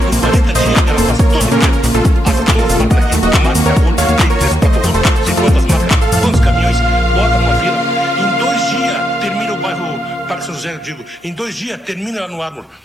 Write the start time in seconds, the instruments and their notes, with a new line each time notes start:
Already playing: string section C#3 F3 A#3 F4
0.02 synth pluck C4, closed hi-hat, shaker
0.12 analog synth bass A#1, synth pluck A#3, open hi-hat, shaker
0.23 analog synth bass A#1, synth pluck A#3, supersaw synth A4 C5, closed hi-hat, shaker
0.34 synth pluck A#3, kick, closed hi-hat, shaker
0.44 synth pluck A#3, closed hi-hat
0.55 analog synth bass A#1, synth pluck A3, supersaw synth C5 D#5, open hi-hat, shaker
0.66 analog synth bass A#1, synth pluck A#3, closed hi-hat, shaker
0.76 synth pluck F4, kick, clap, closed hi-hat, shaker
0.87 supersaw synth A4 C5, synth pluck A#4, closed hi-hat, shaker
0.98 analog synth bass F1, synth pluck A#3, open hi-hat, shaker
1.09 analog synth bass A#1, synth pluck A#3, closed hi-hat, shaker
1.19 synth pluck A#3, supersaw synth A#4 C#5, kick, closed hi-hat, shaker
1.30 synth pluck A#3, closed hi-hat, shaker
1.41 analog synth bass A#1, synth pluck A3, open hi-hat, shaker
1.51 analog synth bass A#2, synth pluck A#3, supersaw synth C#4 A#4, closed hi-hat, shaker
1.62 synth pluck F4, kick, clap, closed hi-hat, shaker
1.73 synth pluck A#4, closed hi-hat, shaker
1.84 analog synth bass A#1, synth pluck A#3, clap, open hi-hat, shaker
1.94 analog synth bass A#1, synth pluck A3, supersaw synth F4 A4, closed hi-hat, shaker
2.05 synth pluck C#4, kick, closed hi-hat, shaker
2.16 synth pluck F4, closed hi-hat
2.26 analog synth bass A#1, synth pluck A3, supersaw synth A4 C5, kick, open hi-hat, shaker
2.37 analog synth bass A#1, synth pluck A#3, closed hi-hat, shaker
2.48 synth pluck A#2, kick, clap, closed hi-hat, shaker
2.59 supersaw synth F4 A4, synth pluck A#4, closed hi-hat, shaker
2.69 analog synth bass F1, synth pluck A#2, open hi-hat, shaker
2.80 analog synth bass A#1, synth pluck A3, closed hi-hat, shaker
2.91 string section D#3 F#3 A#3 F#4, synth pluck A#3, supersaw synth D#5 F#5, kick, closed hi-hat, shaker
3.01 synth pluck A#3, closed hi-hat, shaker
3.12 analog synth bass D#2, synth pluck A3, open hi-hat, shaker
3.23 analog synth bass D#1, synth pluck A#3, supersaw synth F#4 D#5, closed hi-hat, shaker
3.34 synth pluck F4, kick, clap, closed hi-hat, shaker
3.44 synth pluck C4, closed hi-hat, shaker
3.55 analog synth bass D#2, synth pluck A#3, open hi-hat, shaker
3.66 analog synth bass D#2, synth pluck A#3, supersaw synth A#4 C#5, closed hi-hat, shaker
3.76 synth pluck A#3, kick, closed hi-hat, shaker
3.87 synth pluck A#3, closed hi-hat
3.98 analog synth bass D#2, synth pluck A3, supersaw synth C#5 F5, open hi-hat, shaker
4.09 analog synth bass D#2, synth pluck A#3, closed hi-hat, shaker
4.19 synth pluck F4, kick, clap, closed hi-hat, shaker
4.30 supersaw synth A#4 C#5, synth pluck A#4, closed hi-hat, shaker
4.41 analog synth bass C#2, synth pluck A#3, open hi-hat, shaker
4.51 analog synth bass D#2, synth pluck A#3, closed hi-hat, shaker
4.62 string section C3 F3 A3 F4, synth pluck A3, supersaw synth C5 D#5, kick, closed hi-hat, shaker
4.73 synth pluck A3, closed hi-hat, shaker
4.84 analog synth bass F2, synth pluck A3, open hi-hat, shaker
4.94 analog synth bass F1, synth pluck A3, supersaw synth A4 C5, closed hi-hat, shaker
5.05 synth pluck F4, kick, clap, closed hi-hat, shaker
5.16 synth pluck A4, closed hi-hat, shaker
5.27 analog synth bass F2, synth pluck A3, clap, open hi-hat, shaker
5.37 analog synth bass F2, synth pluck A3, supersaw synth F4 A4, closed hi-hat, shaker
5.48 synth pluck C4, kick, closed hi-hat, shaker
5.59 synth pluck F4, closed hi-hat, shaker
5.69 analog synth bass D#2, synth pluck A3, supersaw synth A4 C5, kick, open hi-hat, shaker
5.80 analog synth bass F2, synth pluck A3, closed hi-hat, shaker
5.91 synth pluck A2, kick, clap, closed hi-hat, shaker
6.02 supersaw synth A4 F5, synth pluck A4, closed hi-hat, shaker
6.12 analog synth bass F2, synth pluck A2, open hi-hat, shaker
6.23 analog synth bass F2, synth pluck A3, closed hi-hat, shaker
6.34 analog synth bass A#1, string section C#3 F3 A#3 F4, synth pluck A#3, supersaw synth F5, kick, floor tom